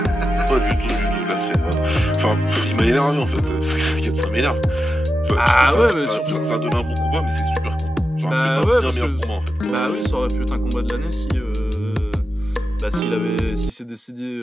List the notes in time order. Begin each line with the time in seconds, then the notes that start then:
Already playing: F3 G#3 D#4 G4 G#4 G5
0.05 F1 F5, kick, closed hi-hat
0.47 closed hi-hat
0.71 F1, kick
0.89 snare, closed hi-hat
1.30 closed hi-hat
1.54 D#2, kick
1.69 D#3 C4 D#4, closed hi-hat
1.74 G4 C5 D#5
1.96 G2, kick
2.14 closed hi-hat
2.56 snare, closed hi-hat
2.79 D#3, kick
2.97 open hi-hat
3.21 D2
3.35 D#2 D#3 D#4, kick, closed hi-hat
3.41 F#4 A#4
3.47 G4
3.63 closed hi-hat
3.80 closed hi-hat
4.04 closed hi-hat
4.18 B4
4.22 C5, cross-stick, closed hi-hat
4.46 closed hi-hat
4.63 D#2, kick, closed hi-hat
4.88 closed hi-hat
5.05 D5, closed hi-hat
5.30 D#2, kick, closed hi-hat
5.47 D#2, kick, closed hi-hat
5.89 D#5, cross-stick, closed hi-hat
6.13 closed hi-hat
6.27 D#3 D#4, closed hi-hat
6.33 G4 C#5
6.68 G#5
6.72 D#2 G5, kick, closed hi-hat
6.96 closed hi-hat
7.14 closed hi-hat
7.38 closed hi-hat
7.55 cross-stick, closed hi-hat
7.79 closed hi-hat
7.97 D#3, kick, closed hi-hat
8.21 closed hi-hat
8.38 closed hi-hat
8.63 D#2, kick, closed hi-hat
8.81 closed hi-hat
9.22 cross-stick, closed hi-hat
9.46 closed hi-hat
9.60 G#3 D#4, closed hi-hat
9.66 G4 B4
9.75 C5
10.05 G#1, kick, closed hi-hat
10.30 closed hi-hat
10.47 closed hi-hat
10.71 closed hi-hat
10.89 cross-stick, closed hi-hat
11.12 closed hi-hat
11.30 G#1, kick, closed hi-hat
11.55 closed hi-hat
11.72 G#2, closed hi-hat
11.96 G#1, kick, closed hi-hat
12.13 G#1, kick, closed hi-hat
12.56 cross-stick, closed hi-hat
12.80 closed hi-hat
12.94 F3 D#4, closed hi-hat
12.99 G4 G#4
13.39 F1, kick, closed hi-hat
13.63 closed hi-hat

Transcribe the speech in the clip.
pas du tout, du tout. Là, c'est. euh, Enfin, pff, il m'a énervé en fait. Ça m'énerve. Enfin, Ah ouais, ça, mais ça, surtout- Ça, ça a donné un bon combat, mais c'est super con. Ça aurait Bah pu être un ouais, meilleur que- combat en fait. Bah oui, ça aurait pu être un combat de l'année si. euh, Bah s'il avait. Si c'est décidé.